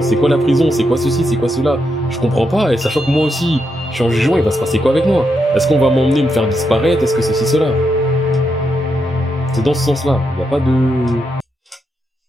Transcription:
0.00 2.57 F2 medium
0.00 2.56 C3 medium
0.00 2.16 F4 medium
0.00 3.08 G7 medium
2.58 11.40 F2 medium
2.58 11.40 C3 medium
2.81 11.40 F7 medium
2.86 11.40 A7 soft
2.91 11.40 C8 soft
4.09 4.88 A4 medium
4.86 5.38 C5 medium
5.36 5.95 D5 medium
5.93 9.16 A4 medium
5.93 5.98 C5 medium

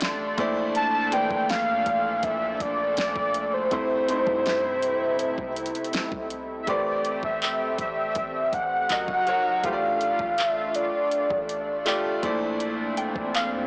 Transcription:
0.00 0.34 A1 loud
0.00 0.38 A3 medium
0.00 6.64 A3 medium
0.00 3.67 D4 medium
0.00 0.35 F4 medium
0.00 0.40 F4 medium
0.00 0.40 G4 medium
0.00 0.40 F5 medium
0.00 0.47 G5 medium
0.00 0.38 C6 loud
0.00 0.71 C6 medium
0.00 snare loud
0.00 closed hi-hat medium
0.38 1.27 A#1 loud
0.38 1.07 A#2 medium
0.38 3.68 A#2 medium
0.38 1.08 A3 medium
0.38 1.08 E4 medium
0.38 1.08 C5 medium
0.38 1.09 D5 loud
0.38 kick loud
0.38 closed hi-hat medium
0.75 1.15 A5 loud
0.75 closed hi-hat medium
1.12 2.51 A#2 medium
1.12 2.52 E3 medium
1.12 2.52 A3 medium
1.12 2.52 C5 medium
1.12 2.53 D5 medium
1.12 1.50 G5 loud
1.12 closed hi-hat medium
1.31 1.70 A#1 loud
1.31 kick medium
1.49 2.26 F5 loud
1.49 snare loud
1.49 closed hi-hat medium
1.68 1.86 F2 loud
1.86 2.22 A#1 loud
1.86 kick loud
1.86 closed hi-hat medium
2.23 2.59 A#1 loud
2.23 2.63 E5 loud
2.23 kick medium
2.23 closed hi-hat medium
2.60 2.96 A#1 loud
2.60 2.98 D5 loud
2.60 kick loud
2.60 closed hi-hat medium
2.97 3.15 A#1 loud
2.97 3.55 D5 loud
2.97 snare loud
2.97 closed hi-hat medium
3.16 3.69 A#1 loud
3.16 kick medium
3.34 closed hi-hat medium
3.54 5.94 C5 medium
3.71 4.25 C2 loud
3.71 4.06 C3 medium
3.71 6.65 C3 medium
3.71 4.06 A3 medium
3.71 6.65 E4 medium
3.71 4.07 E4 medium
3.71 4.07 C5 medium
3.71 kick loud
3.71 closed hi-hat medium
4.08 5.47 C3 medium
4.08 5.48 A3 medium
4.08 4.15 D#4 medium
4.08 5.49 C5 medium
4.08 closed hi-hat medium
4.16 5.52 E4 medium
4.27 5.34 G2 loud
4.27 kick medium
4.46 snare loud
4.46 closed hi-hat medium
4.82 closed hi-hat medium
5.19 closed hi-hat medium
5.38 5.74 C2 loud
5.38 kick medium
5.56 closed hi-hat medium
5.66 closed hi-hat medium
5.75 closed hi-hat medium
5.84 closed hi-hat soft
5.93 snare loud
5.93 closed hi-hat medium
6.12 6.65 C2 loud
6.12 kick loud
6.30 closed hi-hat medium
6.61 6.70 E5 medium
6.67 7.21 A1 loud
6.67 8.07 A3 medium
6.67 8.88 A3 medium
6.67 8.88 C4 medium
6.67 8.88 G4 medium
6.67 8.07 G4 medium
6.67 8.07 B4 medium
6.67 8.08 C5 medium
6.67 7.24 D5 loud
6.67 8.08 D5 medium
6.67 kick loud
6.67 closed hi-hat medium
7.05 closed hi-hat medium
7.23 7.62 A1 loud
7.23 7.76 E5 loud
7.23 kick medium
7.42 clap loud
7.42 closed hi-hat medium
7.61 7.78 C2 medium
7.78 8.14 A1 loud
7.78 8.55 E5 loud
7.78 kick medium
7.78 closed hi-hat medium
8.15 8.51 A1 loud
8.15 kick loud
8.15 closed hi-hat medium
8.53 8.88 A1 medium
8.53 9.66 F#5 loud
8.53 kick medium
8.53 closed hi-hat medium
8.89 9.08 C#2 loud
8.89 9.24 F#3 medium
8.89 9.63 F#3 medium
8.89 9.63 D#4 medium
8.89 9.25 F#4 medium
8.89 9.63 A#4 medium
8.89 9.25 A#4 medium
8.89 9.26 D#5 medium
8.89 clap loud
8.89 closed hi-hat medium
9.08 9.62 F#1 loud
9.08 kick medium
9.26 9.61 F#3 medium
9.26 9.62 F#4 medium
9.26 9.62 A#4 medium
9.26 9.63 C#5 medium
9.26 closed hi-hat medium
9.64 10.17 A1 loud
9.64 11.03 A3 medium
9.64 13.67 A3 medium
9.64 13.67 D4 medium
9.64 12.21 F4 medium
9.64 11.03 F4 medium
9.64 11.04 G4 medium
9.64 9.72 C5 medium
9.64 10.40 F5 loud
9.64 kick loud
9.64 closed hi-hat medium
9.73 11.08 D5 medium
10.01 closed hi-hat medium
10.19 10.91 A1 medium
10.19 kick medium
10.38 10.77 E5 loud
10.38 clap loud
10.38 closed hi-hat medium
10.75 11.86 D5 medium
10.75 closed hi-hat medium
11.11 closed hi-hat medium
11.30 12.19 A1 loud
11.30 kick medium
11.49 closed hi-hat medium
11.86 12.21 A3 medium
11.86 12.21 F4 medium
11.86 12.22 G4 medium
11.86 12.22 D5 medium
11.86 clap loud
11.86 closed hi-hat medium
12.23 13.12 A#1 loud
12.23 13.62 A#2 medium
12.23 13.67 A#2 medium
12.23 13.63 A3 medium
12.23 13.63 E4 medium
12.23 13.63 C5 medium
12.23 13.64 D5 loud
12.23 kick loud
12.23 closed hi-hat medium
12.60 closed hi-hat medium
12.60 swell medium
12.97 13.67 G5 soft
12.97 closed hi-hat medium
13.16 13.55 A#1 loud
13.16 kick medium
13.35 13.49 F5 medium
13.35 clap loud
13.35 closed hi-hat medium
13.53 13.67 F2 medium

